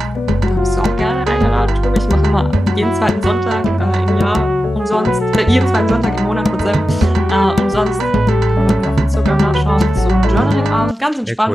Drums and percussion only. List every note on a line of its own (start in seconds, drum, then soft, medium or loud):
0.00 high conga soft
0.00 high timbale medium
0.15 high conga soft
0.28 high conga medium
0.28 high timbale medium
0.28 low timbale medium
0.42 high conga medium
0.42 high timbale medium
0.57 high conga soft
0.71 high conga soft
0.84 high conga medium
0.84 high timbale medium
0.84 low timbale medium
0.99 high conga soft
0.99 high timbale medium
1.14 high conga soft
1.27 high conga soft
1.27 high timbale medium
1.41 high conga medium
1.41 low timbale medium
1.56 high conga soft
1.68 high conga soft
1.68 high timbale medium
1.83 high conga soft
1.83 high timbale medium
1.96 high conga medium
1.96 low timbale medium
2.11 high conga medium
2.11 high timbale medium
2.25 high conga soft
2.25 high timbale loud
2.38 high conga soft
2.53 high conga medium
2.53 high timbale medium
2.53 low timbale medium
2.66 high conga medium
2.66 high timbale medium
2.81 high conga soft
2.95 high conga soft
3.09 high conga loud
3.09 high timbale medium
3.09 low timbale soft
3.23 high conga soft
3.23 high timbale medium
3.37 high conga soft
3.50 high conga soft
3.50 high timbale medium
3.64 high conga medium
3.64 low timbale medium
3.78 high conga soft
3.93 high conga soft
3.93 high timbale medium
4.06 high conga soft
4.06 high timbale medium
4.21 high conga medium
4.21 low timbale medium
4.35 high conga medium
4.35 high timbale medium
5.05 high conga soft
5.05 high timbale medium
5.20 high conga soft
5.33 high conga medium
5.33 high timbale medium
5.33 low timbale medium
5.49 high conga soft
5.61 high conga soft
5.61 high timbale medium
5.75 high conga soft
5.75 high timbale medium
5.89 high conga medium
5.89 low timbale medium
6.04 high conga medium
6.04 high timbale medium
6.18 high conga soft
6.18 high timbale medium
6.32 high conga soft
6.46 high conga loud
6.46 high timbale medium
6.46 low timbale medium
6.59 high timbale medium
6.73 high conga soft
6.73 low conga medium
6.73 high timbale loud
6.89 high conga soft
6.89 low conga medium
7.01 high conga medium
7.01 high timbale medium
7.01 low timbale medium
7.15 high conga medium
7.15 high timbale loud
7.29 high conga soft
7.29 high timbale medium
7.44 high conga soft
7.58 high conga loud
7.58 high timbale medium
7.58 low timbale medium
7.71 high conga soft
7.86 high conga soft
7.86 high timbale medium
8.00 high conga soft
8.00 high timbale medium
8.14 high conga medium
8.14 low timbale medium
8.27 high conga medium
8.27 high timbale medium
8.42 high conga soft
8.42 high timbale medium
8.56 high conga soft
8.69 high conga loud
8.69 high timbale medium
8.69 low timbale medium
8.83 high timbale medium
8.98 high conga soft
8.98 low conga medium
8.98 high timbale loud
9.11 high conga soft
9.26 high conga medium
9.26 high timbale medium
9.26 low timbale medium
9.39 high conga medium
9.39 high timbale loud
9.53 high conga soft
9.53 high timbale medium
9.68 high conga soft
9.81 high conga loud
9.81 high timbale medium
9.81 low timbale medium
9.96 high conga soft
10.09 high conga soft
10.09 high timbale medium
10.23 high conga soft
10.23 high timbale medium
10.37 high conga medium
10.37 low timbale medium
10.51 high conga medium
10.51 high timbale medium
10.65 high conga soft
10.65 high timbale medium
10.78 high conga soft